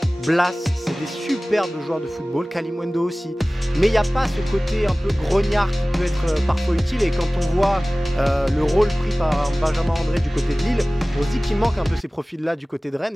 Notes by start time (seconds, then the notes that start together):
Already playing: F4
0.02 A#4, kick, closed hi-hat
0.23 closed hi-hat, shaker
0.45 closed hi-hat
0.66 kick, open hi-hat, shaker
0.87 snare, closed hi-hat
1.08 closed hi-hat
1.29 closed hi-hat
1.42 closed hi-hat
1.63 closed hi-hat
3.40 F1 F4 C5, kick, closed hi-hat, ride
3.62 closed hi-hat, shaker
3.75 closed hi-hat
3.83 closed hi-hat, ride
4.04 closed hi-hat, shaker
4.25 F1, snare, closed hi-hat, ride
4.46 closed hi-hat
4.67 F1, closed hi-hat, ride
4.88 kick, open hi-hat
5.10 kick, closed hi-hat, ride
5.31 closed hi-hat, shaker
5.43 closed hi-hat
5.52 F1, closed hi-hat, ride
5.73 closed hi-hat
5.94 G1, snare, closed hi-hat, ride
6.07 shaker
6.15 closed hi-hat
6.28 shaker
6.36 C2, closed hi-hat, ride
6.49 kick
6.57 open hi-hat
6.79 F1, kick, closed hi-hat, ride
7.00 closed hi-hat, shaker
7.13 closed hi-hat
7.21 closed hi-hat, ride
7.42 closed hi-hat, shaker
7.63 F1, snare, closed hi-hat, ride
7.84 closed hi-hat
8.05 F1, closed hi-hat, ride
8.26 kick, open hi-hat
8.47 kick, closed hi-hat, ride
8.69 closed hi-hat, shaker
8.81 closed hi-hat
8.90 F1, closed hi-hat, ride
9.11 closed hi-hat
9.32 F1, snare, closed hi-hat, ride
9.45 shaker
9.53 closed hi-hat
9.66 shaker
9.74 closed hi-hat, ride
9.87 kick
9.96 F1, open hi-hat
10.17 F1 G#4, kick, closed hi-hat, ride
10.38 closed hi-hat, shaker
10.51 closed hi-hat
10.59 closed hi-hat, ride
10.80 closed hi-hat, shaker
11.01 F1, snare, closed hi-hat, ride
11.22 closed hi-hat
11.43 F1, closed hi-hat, ride
11.65 kick, open hi-hat
11.86 kick, closed hi-hat, ride